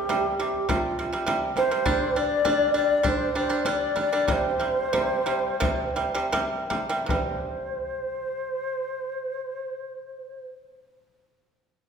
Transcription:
Already playing: G4
0.09 C3 G3, frame drum
0.38 C3 G3 G4, frame drum
0.54 frame drum
0.68 C3 G3 F4, frame drum
0.99 C3 G3
1.13 C3 G3, frame drum
1.26 C3 G3, frame drum
1.56 C3 G3 C5, frame drum
1.71 C3 G3
1.85 G3 D4, frame drum
2.16 G3 D4 D5
2.45 G3 D4, frame drum
2.74 G3 D4 D5, frame drum
2.90 frame drum
3.03 G3 D4 C5, frame drum
3.35 G3 D4 C5
3.49 G3 D4, frame drum
3.65 G3 D4 D5, frame drum
3.96 G3 D4, frame drum
4.00 D5
4.13 G3 D4
4.28 C3 G3, frame drum
4.32 C5
4.60 C3 G3
4.93 C3 G3, frame drum
5.26 C3 G3, frame drum
5.45 frame drum
5.60 C3 G3, frame drum
5.96 C3 G3
6.15 C3 G3, frame drum
6.32 C3 G3, frame drum
6.70 C3 G3, frame drum
6.89 C3 G3
7.06 C3 C5, frame drum
7.10 G3

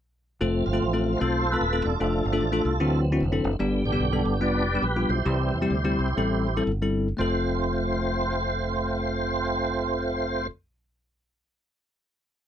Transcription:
0.41 F1 F3 A3 C4 F4 A4
0.66 G1 A3 C4 F4
0.73 A3 C4 F4 A4
0.82 A1
0.93 A3 C4 F4 A4
1.06 F3 A3 C4
1.19 B1 A3 C4 F4 A4 C5
1.52 A3 C4 F4 A4 B4
1.61 D#1
1.73 A3 C4 F4 A4
1.84 E1 D4 F4 A4
2.00 F1 F3 A3 D4 F4 A4
2.25 G1
2.33 A3 D4 F4 A4
2.40 A1
2.52 A3 D4 F4 A4
2.65 C2
2.80 D2 D3 E3 F#3 C4 D4 E4 F#4
3.12 C4 D4 E4 F#4
3.20 F1
3.32 C4 D4 E4 A4
3.44 F#1
3.59 G1 G2 D3 G3 B3 D4 G4
3.85 A1 B3 D4 G4
3.92 G3 B3 D4 G4
4.00 B1
4.13 G3 B3 D4 A4
4.25 G1
4.40 F1 G3 B3 D4 F4 G4 B4 D5
4.75 G3 B3 D4 G4
4.82 A#1 B4
4.96 G3 B3 D4 F4
5.09 B1 E4 G4 C5
5.25 C2 C3 E3 G3 C4 E4 G4
5.54 E2
5.62 G3 C4 E4 G4
5.71 D2
5.85 G3 C4 E4 G4
5.99 C2
6.17 A1 G3 C4 E4 A4
6.57 G3 C4 E4 A4
6.67 G1
6.82 G3 C4 E4 A4
7.17 F1 F2 A3 C4 F4 C5
7.21 A4

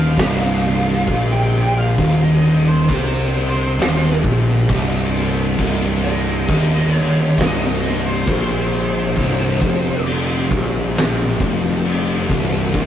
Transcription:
Already playing: D#1 D#2 C3 D3 G3 F5
0.17 C1 C2, kick, snare, crash
0.62 crash
0.87 snare
1.07 A#1 A#2, kick, crash
1.32 G5
1.52 crash
1.78 F5
1.98 D#1 D#2, kick, crash
2.22 D#5
2.43 crash
2.68 C5
2.89 C2 C3, kick, crash
3.34 C5, crash
3.77 D#1 D#2, crash
3.82 snare
4.24 A#1 A#2, kick, crash
4.50 snare
4.69 C1 C2, kick, crash
5.14 crash
5.59 C1 C2, kick, crash
6.04 D#5, crash
6.49 D#1 D#2, kick, crash
6.93 C#5, crash
7.38 C1 C2 D#5, kick, snare, crash
7.61 D#5
7.83 crash
8.06 C5
8.28 A#1 A#2 C5, kick, crash
8.72 crash
9.16 C1 C2, kick, crash
9.61 F1 F2, kick, crash
10.06 crash
10.51 A#1 A#2, kick, crash
10.96 snare, crash
11.40 F1 F2, kick, crash
11.65 snare
11.85 crash
12.29 C1 C2, kick, crash
12.74 C1 C2, kick, crash

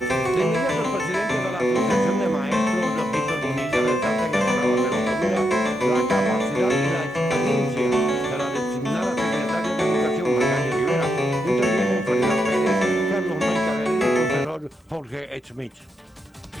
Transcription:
0.10 C3 G4 C5
0.25 F#4
0.40 E3
0.55 E4
0.69 D3 D4 B4
0.85 C4
1.00 A4
1.14 E4
1.30 C3 D4
1.60 B2
1.76 A2 C4
1.90 G2 B3 B4
2.52 A2 A3 C5
2.67 A4
2.83 C4
2.98 B4
3.13 D3 C5
3.28 D5
3.43 C3
3.58 E5
3.73 B2 D4 D5
3.88 C5
4.02 A2 E4
4.19 B4
4.33 G2 D4 D5
4.41 C5
4.47 B3 D5
4.63 B2
4.77 C4
4.92 A2 D4
5.07 E4
5.22 G2
5.37 F#4
5.51 A2 E4 C5
5.66 D4
5.81 B2 B4
5.95 C4
6.10 G2 E4 B4
6.26 A2
6.40 D4
6.55 B2
6.70 C#3 C#4 A4
6.85 D3
7.15 E3
7.31 D3 B3 G4
7.47 C#3
7.77 B2
7.92 D3 A3 F#4
8.09 C#4
8.24 D4
8.39 C#4
8.55 B3
8.85 A3
9.02 B3
9.17 A2 C#4 E4
9.33 D4
9.49 E4
9.64 C#4
9.79 A2 D4 F#4
9.94 A2
10.25 B2
10.41 C#3 E4 A4
10.57 D3
10.72 F#4
10.88 E3
11.03 D3 G4
11.18 C#3
11.32 B4
11.47 B2
11.62 A2 A4 C#5
11.78 G2
12.07 B2
12.22 A2 G4 B4
12.30 C#5
12.38 B4
12.45 C#5
12.52 F#4 B4
12.66 G2 E4
12.81 F#2 D4 A4
13.41 A2 C#4 C#5
13.56 E4
13.86 F#4
14.01 B2 G#4 E5
14.16 A4
14.30 C#3

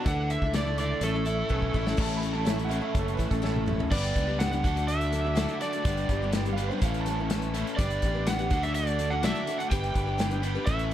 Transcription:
Already playing: D6
0.04 D2 D3 E3 A3 E4 A4 D5 E5 F#5, kick, closed hi-hat
0.09 E4 A4
0.30 E5, closed hi-hat
0.42 C#2 A3 E4 A4, kick
0.53 D3 E3 A3 E4 A4 D5, snare, closed hi-hat
0.66 A3 E4 A4
0.78 D3 E4 A4 D5, closed hi-hat
1.00 A1 A2 E3 A3 C#4 E4 A4 C#5 C#6, closed hi-hat
1.14 A3 C#4 E4 A4
1.25 A3 C#4 E4 A4, closed hi-hat
1.49 B1 A2 E3 A3 C#4 E4 A4 B4, kick
1.62 kick
1.74 A1 A3 C#4 E4 A4, kick
1.86 A3 C#4 E4 A4, snare
1.97 A1 A2 E3 A3 C#4 E4 A4 C#5 E5 A5 C#6, kick, crash
2.11 closed hi-hat
2.17 B5
2.21 A3 C#4 E4 A4, closed hi-hat
2.33 A3 C#4 E4 A4 A5
2.45 A2 E3 A3 C#4 E4 A4 C#5 E5, snare, closed hi-hat
2.59 closed hi-hat
2.65 A3 F#5
2.69 A2 E3 C#4 E4 A4, closed hi-hat
2.80 A3 C#4 E4 A4 E5
2.94 F#1 C#4 E4 A4 C#5, kick, closed hi-hat
2.99 A4
3.08 closed hi-hat
3.14 A3 B4
3.18 A1 C#4 E4 A4, kick, closed hi-hat
3.30 A1 A3 C#4 E4 A4, kick, closed hi-hat
3.42 A2 E3 A3 C#4 E4 A4 C#5, snare
3.56 high tom
3.66 A3 C#4 E4 A4, mid tom
3.79 A3 C#4 E4 A4, floor tom
3.91 G1 G2 D3 G3 B3 D4 G4 B4 D5 G5 D6, kick, crash
4.04 closed hi-hat
4.14 C#2 G3 B3 D4 G4, kick, closed hi-hat
4.27 G3 B3 D4 G4
4.39 G2 D3 G3 B3 D4 G4 F#5, snare, closed hi-hat
4.52 G3 B3 D4 G4, closed hi-hat
4.63 D2 D3 F#3 A3 D4 F#4 A4 F#5, kick, closed hi-hat
4.75 A3 D4 F#4, closed hi-hat
4.88 E5, closed hi-hat
5.01 closed hi-hat
5.12 F#3 A3 D4 F#4, closed hi-hat
5.24 A3 D4 F#4
5.35 D3 F#3 A3 D4 F#4, snare, closed hi-hat
5.40 A4
5.48 closed hi-hat
5.61 F#3 A3 D4 F#4 D5, closed hi-hat
5.73 A3 D4 F#4, closed hi-hat
5.83 G1 G2 D3 G3 B4 G5, kick, closed hi-hat
5.87 B3 D4 G4 B4
5.97 closed hi-hat
6.09 G1 G3 B3 D4 G4, kick, closed hi-hat
6.22 G3 B3 D4 G4
6.33 G2 D3 G3 B3 D4 G4 D5, snare, closed hi-hat
6.46 G3 B3 D4 G4, closed hi-hat
6.53 F5
6.57 G3 B3 D4 G4 B4, closed hi-hat
6.62 B4
6.68 D4 G4 C5
6.72 G3 B3
6.81 A1 A2 A3 C#4 E4 A4 B4 F5 A5 C#6, kick, closed hi-hat
6.94 closed hi-hat
7.00 A5
7.06 A3 C#4 E4 B4, snare, closed hi-hat
7.19 C#4 E4 B4
7.30 A3 C#4 E4 B4, snare, closed hi-hat
7.42 closed hi-hat
7.54 A2 A3 C#4 E4 A4, closed hi-hat
7.58 B4
7.67 closed hi-hat
7.76 G1 G3 B3 D4 G4 B4 D5 G5 D6, kick, closed hi-hat
7.90 closed hi-hat
8.02 A1 B3 D4 G4 B4, kick, closed hi-hat
8.15 D4 G4 B4
8.27 G3 B3 D4 G4 B4 F#5, snare, closed hi-hat
8.38 D4 G4 B4, closed hi-hat
8.50 D2 D3 A3 D4 F#4 A4 D5 F#5, kick, closed hi-hat
8.63 A3 D4 F#4 D5 E5, closed hi-hat
8.74 D5, closed hi-hat
8.87 closed hi-hat
8.99 A3 D4 F#4 D5, closed hi-hat
9.10 A3 D4 F#4 D5 F#5
9.23 D3 F#3 A3 D4 F#4 A4 D5 E5, snare, closed hi-hat
9.35 closed hi-hat
9.47 A3 D4 F#4 D5, closed hi-hat
9.58 A3 D4 F#4 D5 F#5, closed hi-hat
9.70 G1 G3 B3 D4 G4 B4 G5, kick, closed hi-hat
9.84 closed hi-hat
9.94 G1 B3 D4 G4 B4, kick, closed hi-hat
10.06 D4 G4 B4
10.18 G3 B3 D4 G4 B4, snare, closed hi-hat
10.31 D4 G4 B4, closed hi-hat
10.43 G3 B3 D4 G4 B4, closed hi-hat
10.55 D4 G4 B4
10.66 A1 A2 A3 C#4 E4 A4 B4 E5 C#6, kick, closed hi-hat
10.70 A5
10.79 closed hi-hat

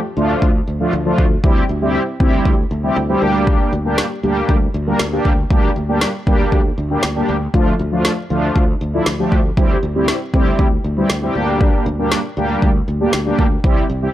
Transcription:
0.17 D2 F3 A3 D4 F4
0.42 D2, kick
0.68 D2
0.80 F3 A3 D4 F4
0.93 D2
1.06 F3 A3 D4 F4
1.18 D2, kick
1.44 D2 G3 C4 E4 G4, kick
1.69 D2
1.82 G3 C4 E4 G4
2.20 D2 G3 C4 E4 G4, kick
2.45 D2, kick
2.71 D2
2.83 G3 C4 E4 G4
2.96 D2
3.09 G3 C4 E4 G4
3.22 D2 G3 A#3 D4 G4
3.47 kick
3.73 D2
3.85 G3 A#3 D4 G4
3.98 snare
4.23 D2 G3 A#3 D4 G4
4.49 D2, kick
4.74 D2
4.87 G3 A#3 D4 A#4
4.99 D2, snare
5.12 G3 A#3 D4 G4
5.25 D2, kick
5.51 D2 G3 A#3 D4 G4, kick
5.76 D2
5.89 G3 A#3 D4 G4
6.01 snare
6.27 D2 G3 A#3 D4 G4, kick
6.52 D2, kick
6.78 D2
6.90 G3 A#3 D4 G4
7.03 D2, snare
7.16 G3 A#3 D4 G4
7.29 D2
7.54 D2 F3 A3 D4 F4, kick
7.79 D2
7.92 F3 A3 D4 F4
8.05 snare
8.30 D2 F3 A3 D4 F4
8.56 D2, kick
8.81 D2
8.94 F3 A3 D4 E4
9.06 D2, snare
9.19 F3 A3 D4 G4
9.32 D2, kick
9.57 D2 G3 C4 E4 G4, kick
9.83 D2
9.96 G3 C4 E4 G4
10.08 snare
10.34 D2 G3 C4 E4 G4, kick
10.59 D2, kick
10.84 D2
10.97 G3 C4 E4 G4
11.10 D2, snare
11.23 G3 C4 E4 G4
11.35 D2 G3 A#3 D4 G4
11.61 kick
11.86 D2
11.99 G3 A#3 D4 G4
12.12 snare
12.37 D2 G3 A#3 D4 G4
12.62 D2, kick
12.88 D2
13.01 G3 A#3 D4 G4
13.13 D2, snare
13.26 G3 A#3 D4 G4
13.39 D2, kick
13.64 C2 G3 C4 E4 G4, kick
13.90 C2
14.02 G3 C4 E4 G4

